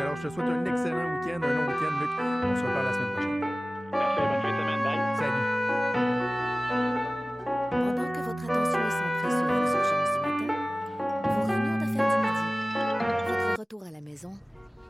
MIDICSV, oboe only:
0, 0, Header, 1, 2, 480
1, 0, Start_track
1, 0, Tempo, 514580
1, 609, Time_signature, 7, 3, 24, 8
1, 1320, Tempo, 503778
1, 12891, End_track
2, 0, Start_track
2, 0, Title_t, "Oboe"
2, 0, Program_c, 0, 68
2, 1325, Note_on_c, 0, 71, 83
2, 1546, Note_off_c, 0, 71, 0
2, 1576, Note_on_c, 0, 67, 81
2, 2062, Note_on_c, 0, 69, 70
2, 2076, Note_off_c, 0, 67, 0
2, 2290, Note_off_c, 0, 69, 0
2, 2305, Note_on_c, 0, 71, 90
2, 3211, Note_off_c, 0, 71, 0
2, 3722, Note_on_c, 0, 74, 88
2, 3970, Note_on_c, 0, 73, 98
2, 3984, Note_off_c, 0, 74, 0
2, 4928, Note_on_c, 0, 71, 87
2, 4943, Note_off_c, 0, 73, 0
2, 5637, Note_on_c, 0, 69, 87
2, 5652, Note_off_c, 0, 71, 0
2, 7087, Note_off_c, 0, 69, 0
2, 8059, Note_on_c, 0, 74, 92
2, 8303, Note_on_c, 0, 71, 84
2, 8317, Note_off_c, 0, 74, 0
2, 8779, Note_on_c, 0, 73, 81
2, 8793, Note_off_c, 0, 71, 0
2, 9017, Note_on_c, 0, 74, 103
2, 9031, Note_off_c, 0, 73, 0
2, 9970, Note_off_c, 0, 74, 0
2, 11398, Note_on_c, 0, 73, 109
2, 11630, Note_on_c, 0, 69, 96
2, 11644, Note_off_c, 0, 73, 0
2, 12289, Note_off_c, 0, 69, 0
2, 12296, Note_on_c, 0, 71, 64
2, 12361, Note_on_c, 0, 70, 91
2, 12376, Note_off_c, 0, 71, 0
2, 12891, Note_off_c, 0, 70, 0
2, 12891, End_track
0, 0, End_of_file